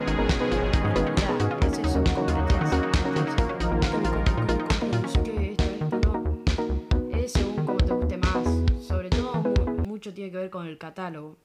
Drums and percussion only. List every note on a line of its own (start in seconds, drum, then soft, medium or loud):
0.07 closed hi-hat medium
0.29 kick loud
0.29 snare loud
0.29 closed hi-hat medium
0.52 closed hi-hat medium
0.73 kick loud
0.73 closed hi-hat medium
0.96 closed hi-hat medium
1.17 kick loud
1.17 snare loud
1.17 clap loud
1.17 closed hi-hat medium
1.40 closed hi-hat medium
1.62 kick loud
1.62 closed hi-hat medium
1.84 closed hi-hat medium
2.06 kick loud
2.06 snare loud
2.06 closed hi-hat medium
2.28 closed hi-hat medium
2.50 kick loud
2.50 closed hi-hat medium
2.72 closed hi-hat medium
2.94 kick loud
2.94 snare loud
2.94 clap loud
2.94 closed hi-hat medium
3.16 closed hi-hat medium
3.38 kick loud
3.38 closed hi-hat medium
3.60 closed hi-hat medium
3.82 kick loud
3.82 snare loud
3.82 closed hi-hat medium
4.05 closed hi-hat medium
4.26 kick loud
4.26 closed hi-hat medium
4.49 closed hi-hat medium
4.70 kick loud
4.70 snare loud
4.70 clap loud
4.70 closed hi-hat medium
4.93 closed hi-hat medium
5.15 kick loud
5.59 kick loud
5.59 snare loud
6.03 kick loud
6.47 kick loud
6.47 snare loud
6.91 kick loud
7.35 kick loud
7.35 snare loud
7.80 kick loud
8.23 kick loud
8.23 snare loud
8.68 kick loud
9.12 kick loud
9.12 snare loud
9.56 kick loud